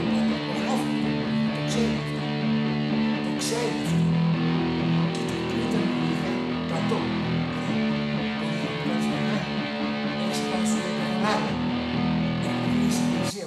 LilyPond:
\new Staff \with { instrumentName = "Distorted electric guitar" } { \clef bass \time 4/4 \key e \mixolydian \tempo 4 = 126 <d a d'>8 <a d'>8 <d a d'>8 <a d'>8 <d a d'>8 <d a d'>8 <d a d'>8 <a d'>8 | <d a d'>8 <a d'>8 <d a d'>8 <a d'>8 <d a d'>8 <d a d'>8 <d a d'>8 <a d'>8 | <e, b, e>8 <b, e>8 <e, b, e>8 <b, e>8 <e, b, e>8 <e, b, e>8 <e, b, e>8 <b, e>8 | <e, b, e>8 <b, e>8 <e, b, e>8 <b, e>8 <e, b, e>8 <e, b, e>8 <e, b, e>8 <b, e>8 |
<d a d'>8 <a d'>8 <d a d'>8 <a d'>8 <d a d'>8 <d a d'>8 <d a d'>8 <a d'>8 | <d a d'>8 <a d'>8 <d a d'>8 <a d'>8 <d a d'>8 <d a d'>8 <d a d'>8 <a d'>8 | <e, b, e>8 <b, e>8 <e, b, e>8 <b, e>8 <e, b, e>8 <e, b, e>8 <e, b, e>8 <b, e>8 | }